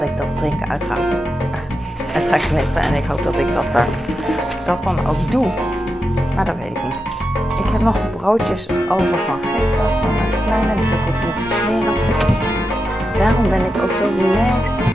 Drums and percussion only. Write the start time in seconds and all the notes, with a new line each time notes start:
0.07 cowbell, maracas
0.22 cowbell, high conga, low agogo, maracas
0.36 high conga, low agogo, maracas
0.51 cowbell, high conga, low agogo, maracas
0.66 cowbell, high conga, maracas
0.81 cowbell, high conga, low agogo, maracas
0.95 cowbell, high conga, low agogo, maracas
1.11 cowbell, high conga, maracas
1.25 cowbell, low agogo, maracas
1.40 cowbell, high conga, low conga, low agogo, maracas
1.55 cowbell, high conga, low conga, maracas
1.70 cowbell, high conga, low timbale, low agogo, maracas
1.85 low agogo, maracas
2.00 cowbell, high conga, low agogo, maracas
2.15 cowbell, high conga
2.29 cowbell, high conga, low agogo, maracas
2.44 cowbell, high conga, maracas
2.59 cowbell, high conga, low agogo, maracas
2.74 high conga, low agogo, maracas
2.89 cowbell, high conga, low timbale, low agogo, maracas
3.04 cowbell, high conga, maracas
3.18 cowbell, high conga, low agogo, maracas
3.33 cowbell, high conga, low agogo
3.48 cowbell, high conga, maracas
3.63 cowbell, low agogo, maracas
3.78 cowbell, high bongo, high conga, low conga, low agogo, maracas
3.88 high bongo
3.93 cowbell, high conga, low conga
4.09 cowbell, low bongo, high conga, low agogo, maracas
4.18 low bongo
4.24 low agogo, maracas
4.28 low bongo
4.38 cowbell, high conga, low agogo, maracas
4.53 cowbell, high conga, maracas
4.68 cowbell, high conga, low agogo, maracas
4.83 cowbell, high conga, maracas
4.98 cowbell, high conga, low agogo, maracas
5.13 low agogo, maracas
5.28 cowbell, high conga, low timbale, low agogo, maracas
5.42 cowbell, high conga, maracas
5.57 cowbell, high conga, low agogo, maracas
5.72 cowbell, high conga, low agogo, maracas
5.87 cowbell, high conga, maracas
6.02 cowbell, low agogo, maracas
6.17 cowbell, high conga, low conga, low agogo, maracas
6.32 cowbell, high conga, low conga
6.46 cowbell, high conga, low agogo, maracas
6.62 high conga, low agogo, maracas
6.76 cowbell, high conga, low agogo, maracas
6.91 cowbell, high conga
7.06 cowbell, high conga, low agogo, maracas
7.20 cowbell, high conga, maracas
7.35 cowbell, high conga, low agogo, maracas
7.50 high conga, low agogo, maracas
7.65 cowbell, high conga, low timbale, low agogo, maracas
7.80 cowbell, high conga, maracas
7.95 cowbell, high conga, high timbale, maracas
8.39 cowbell, high conga, high timbale, maracas
8.69 cowbell, high conga, high timbale, maracas
8.99 cowbell, high conga, high timbale, maracas
9.14 cowbell, high conga, low agogo, maracas
9.28 cowbell, high conga, maracas
9.43 cowbell, high conga, low agogo, maracas
9.58 cowbell, high conga, maracas
9.73 cowbell, high conga, low agogo, maracas
9.88 high conga, low agogo, maracas
10.03 cowbell, high conga, low timbale, low agogo, maracas
10.18 cowbell, high conga, maracas
10.33 cowbell, high conga, low agogo, maracas
10.48 cowbell, high conga, low agogo
10.63 cowbell, high conga, maracas
10.77 cowbell, low agogo, maracas
10.92 cowbell, high conga, low conga, low agogo, maracas
11.07 cowbell, high conga, low conga, maracas
11.22 cowbell, high conga, low timbale, low agogo, maracas
11.36 high conga, low agogo, maracas
11.51 cowbell, high conga, low agogo, maracas
11.66 cowbell, high conga
11.81 cowbell, high conga, low agogo, maracas
11.96 cowbell, maracas
12.11 cowbell, high conga, low agogo, maracas
12.26 high conga, low agogo, maracas
12.40 cowbell, high conga, low agogo, maracas
12.56 cowbell, high conga, maracas
12.70 cowbell, high conga, low agogo, maracas
12.85 cowbell, high conga, low agogo, maracas
13.00 cowbell, high conga, high timbale, maracas
13.15 cowbell, high timbale, low agogo, maracas
13.30 cowbell, high conga, low conga, low timbale, low agogo, maracas
13.45 cowbell, low timbale
13.59 cowbell, high conga, low timbale, low agogo, maracas
13.74 low timbale, low agogo, maracas
13.89 cowbell, high conga, low agogo, maracas
14.04 cowbell, high conga, maracas
14.19 cowbell, high conga, low agogo, maracas
14.33 cowbell, high conga, maracas
14.48 cowbell, high conga, low agogo, maracas
14.63 high conga, low agogo, maracas
14.78 cowbell, high conga, low timbale, low agogo, maracas